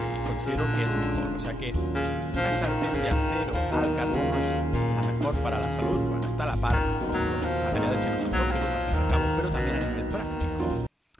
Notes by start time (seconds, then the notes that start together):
Already playing: A#1 F#3 A#3 C#4 F4
0.00 A#2
0.25 cross-stick, closed hi-hat
0.43 C#3, muted upright bass stroke, open hi-hat
0.55 A#1 D3, kick, open hi-hat
0.74 snare
0.85 G#3 C#4 D4 F4, closed hi-hat
1.02 open hi-hat
1.14 F1, kick, open hi-hat
1.44 cross-stick, closed hi-hat
1.62 open hi-hat
1.74 D#2 F#3 A#3 C#4 F4, kick, open hi-hat
1.95 C#3
2.04 closed hi-hat
2.22 open hi-hat
2.34 A#1 F3, kick, open hi-hat
2.52 snare
2.63 D#3, cross-stick, closed hi-hat
2.82 muted upright bass stroke, snare, open hi-hat
2.93 G#1 C#3, kick, open hi-hat
3.11 D#3, kick, ride
3.41 open hi-hat
3.53 D#2 F3, kick, open hi-hat
3.72 D#3 F#3 A#3 B3 D#4
3.83 cross-stick, closed hi-hat
4.01 open hi-hat
4.13 D#2 C#3 F#3 A#3 C#4 F4, kick, open hi-hat
4.32 C#3
4.43 closed hi-hat
4.73 A#2, kick, open hi-hat
5.03 cross-stick, closed hi-hat
5.21 snare
5.33 D#2 C#3, kick, open hi-hat
5.63 closed hi-hat
5.82 F#3 A#3 C#4 F4
5.92 A#1, kick, open hi-hat
6.22 cross-stick, closed hi-hat
6.40 open hi-hat
6.52 G#1, kick, open hi-hat
6.70 D#3, kick, ride
7.00 F#3 A#3 B3 D#4, muted upright bass stroke, open hi-hat
7.12 D#2 F#3, kick, open hi-hat
7.42 F3, cross-stick, closed hi-hat
7.60 open hi-hat
7.72 G#1 D#3 G#3 A#3 B3 D#4, kick, open hi-hat
7.92 F3
8.02 D#2, closed hi-hat
8.19 snare
8.31 B1 F#3, kick, open hi-hat
8.51 F3
8.61 cross-stick, closed hi-hat
8.79 open hi-hat
8.91 D#2 D#3, kick, open hi-hat
9.09 D#3, kick, ride
9.39 open hi-hat
9.51 B1 B2, kick, open hi-hat
9.69 F#3 A#3 B3 D#4
9.81 cross-stick, closed hi-hat
10.10 D#2 D#3, kick, open hi-hat
10.40 E2, closed hi-hat
10.58 F#3 A#3 C#4 F4, open hi-hat
10.70 A#1, kick, open hi-hat